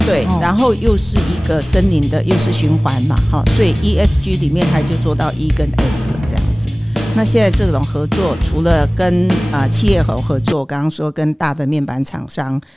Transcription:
0.00 E1, snare, closed hi-hat
0.29 E1, closed hi-hat
0.57 E1, closed hi-hat
0.86 E1, kick, closed hi-hat
1.16 E2, kick, snare, closed hi-hat
1.44 B1, closed hi-hat
1.60 snare
1.73 A1, kick, closed hi-hat
2.02 A1, closed hi-hat
2.31 A2, snare, closed hi-hat
2.59 A1, closed hi-hat
2.88 A1, closed hi-hat
3.17 A1, kick, closed hi-hat
3.47 A1, kick, snare, closed hi-hat
3.75 D#2, closed hi-hat
4.04 C#2, kick, closed hi-hat
4.33 C#2, closed hi-hat
4.62 C#2, snare, closed hi-hat
4.91 A#1, closed hi-hat
5.20 B1, closed hi-hat
5.50 B1, kick, closed hi-hat
5.78 B2, kick, snare, closed hi-hat
6.07 B1, high tom
6.23 floor tom
6.37 A1, kick, closed hi-hat
6.66 A1, closed hi-hat
6.95 A1, snare, closed hi-hat
7.25 A1, closed hi-hat
7.40 snare
7.53 A1, kick, closed hi-hat
7.83 closed hi-hat
8.12 E1, snare, closed hi-hat
8.41 E2, kick, closed hi-hat
8.70 A1, kick, closed hi-hat
9.01 A2, closed hi-hat
9.30 A1, snare, closed hi-hat
9.59 A1, closed hi-hat
9.74 snare
9.88 A2, kick, closed hi-hat
10.17 A1, closed hi-hat
10.47 A1, snare, closed hi-hat

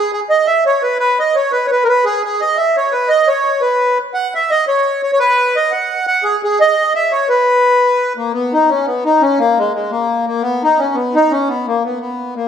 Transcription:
Already playing: G#4
0.13 G#4
0.30 D#5
0.46 E5
0.66 C#5
0.83 B4
0.99 B4
1.19 D#5
1.36 C#5
1.52 B4
1.67 C#5
1.71 B4
1.84 A#4
1.89 B4
2.05 G#4
2.25 G#4
2.41 D#5
2.57 E5
2.77 C#5
2.92 B4
3.08 D#5
3.27 C#5
3.61 B4
4.14 F#5
4.35 E5
4.50 D#5
4.68 C#5
5.03 C#5
5.13 C#5
5.19 B4
5.56 D#5
5.71 F#5
6.07 F#5
6.23 G#4
6.44 G#4
6.60 D#5
6.95 E5
7.12 C#5
7.29 B4
8.17 A#3
8.33 B3
8.53 D#4
8.69 C#4
8.86 B3
9.05 D#4
9.22 C#4
9.39 A#3
9.59 G#3
9.74 G#3
9.91 A#3
10.27 A#3
10.42 B3
10.63 D#4
10.78 C#4
10.94 B3
11.15 D#4
11.31 C#4
11.48 B3
11.67 A#3
11.84 B3
12.00 B3
12.36 A#3

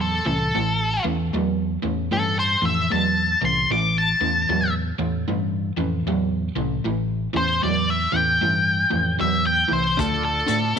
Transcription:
Already playing: E2 A2 F#3
0.01 A4
0.26 C2 A2 E3 A4
0.55 A1 A2 E3
1.04 E2 A2 E3
1.33 E2 A2 F#3
1.83 E2 A2 E3
2.12 G2 A2 E3 A4
2.39 C5
2.62 F2 A2 E3 E5
2.90 E2 A2 F#3 A5
3.41 C2 A2 E3 C6
3.70 A1 A2 E3 D6
3.98 A5
4.21 E2 A2 E3
4.49 E2 A2 F#3
4.99 E2 A2 E3
5.28 G2 A2 E3
5.77 F2 A2 E3
6.06 E2 A2 F#3
6.55 C2 A2 E3
6.84 A1 A2 E3
7.34 E2 A2 E3 C5
7.63 E2 A2 F#3 D5
7.90 E5
8.12 E2 A2 E3 G5
8.41 G2 A2 E3
8.90 F2 A2 E3
9.19 E2 A2 F#3 E5
9.47 G5
9.69 C2 A2 E3
9.73 C5
9.97 D2 D3 A3 D4 F4 A4 D5, kick, closed hi-hat
10.25 A4
10.46 A2 D3 A3, closed hi-hat

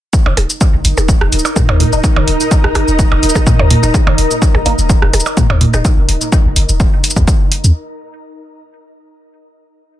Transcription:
0.13 D#4, kick, cabasa
0.26 D#1 D#3, percussion blips
0.37 D#1, closed hi-hat, percussion blips
0.50 cabasa
0.57 A#4
0.61 kick, cabasa
0.73 F#1
0.85 F#1, closed hi-hat, cabasa
0.97 D#1, percussion blips, cabasa
1.09 kick, cabasa
1.21 D#1, cross-stick
1.32 D#1 D#5, closed hi-hat, cabasa
1.39 cabasa
1.45 cabasa, percussion blips
1.56 A#2, kick, percussion blips, cabasa
1.64 A#5
1.69 D#2, percussion blips
1.80 A#2, closed hi-hat
1.93 D#1 D#4, cabasa
2.04 kick, cabasa
2.16 D#1 D#3, percussion blips
2.28 D#1, closed hi-hat
2.40 cabasa
2.51 kick, cabasa
2.64 F#1, cross-stick
2.75 F#1, cross-stick, closed hi-hat, percussion blips, cabasa
2.88 D#1, cabasa
2.99 kick, cabasa
3.12 D#1, percussion blips
3.23 D#1, closed hi-hat, cabasa
3.29 cabasa
3.35 kick, percussion blips, cabasa
3.47 A#2, kick, cabasa
3.59 D#2, percussion blips
3.70 A#2, closed hi-hat
3.83 D#1 D#4, cabasa
3.94 kick, percussion blips, cabasa
4.07 D#1 D#3, percussion blips
4.18 D#1, closed hi-hat
4.31 cabasa
4.42 kick, cabasa
4.54 F#1, percussion blips
4.66 F#1 A#3 D#4 A#4, closed hi-hat, cabasa
4.78 D#1, cabasa
4.90 kick, cabasa
5.02 D#1, cross-stick
5.13 D#1, closed hi-hat, percussion blips, cabasa
5.20 cabasa
5.26 cabasa, percussion blips
5.37 A#2, kick, cabasa
5.50 D#2, percussion blips
5.61 A#2, closed hi-hat
5.74 D#1 D#4, percussion blips, cabasa
5.85 kick, cabasa
5.97 D#1
6.08 D#1, closed hi-hat
6.21 cabasa
6.32 kick, cabasa
6.45 F#1
6.56 F#1, closed hi-hat, cabasa
6.69 D#1, cabasa
6.80 kick, cabasa
7.04 closed hi-hat, cabasa
7.10 cabasa
7.16 D#2, kick, cabasa
7.28 kick, cabasa
7.52 closed hi-hat
7.64 D#2, cabasa

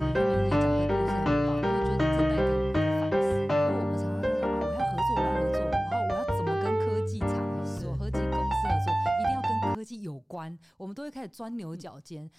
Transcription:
Already playing: C2
0.15 A1 G3 G4 C5
0.33 G1
0.51 D3 D4 D5
0.89 G3 G4 A#4
1.08 G3 G4 A#4
1.26 A#1 D3 D4 D5
1.63 G3 G4 A#4
1.81 C2
1.99 D#3 D#4 D#5
2.19 D#3 D#4 D#5
2.37 G3 G4 C5
2.74 G2 D#3 D#4 D#5
3.11 F2 G3 G4 C5
3.31 G2
3.49 D3 D4 D5
3.67 G3 A#3 D4
4.23 D2 C5
4.42 G3 A#3 D4 A#4
4.61 D5
4.79 C2 G5
4.98 A#5
5.16 G3 C4 D#4 A5
5.35 C5
5.54 D#5
5.72 G2 G5
5.92 F5
6.10 F2 D5
6.28 G2 A#4
6.47 G4
6.65 A4
7.20 G2 G3 A#3 D4
7.77 C2
8.13 G3 C4 D#4
8.32 A#5
8.51 A5
8.65 F#5
8.70 G2 G5
8.88 A5
9.06 F2 F5
9.24 G2 G5
9.44 A5
9.62 G3 A#3 D4 A#5

